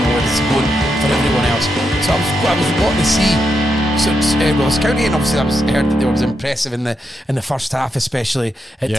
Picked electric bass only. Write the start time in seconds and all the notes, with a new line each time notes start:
0.04 C#2
0.20 D2
0.49 D2
0.65 D2
0.81 D2
0.94 D2
1.10 D2
1.28 D2
1.44 G1
1.75 G1
1.92 G1
2.09 G1
2.26 G1
2.43 G1
2.61 G1
2.78 D2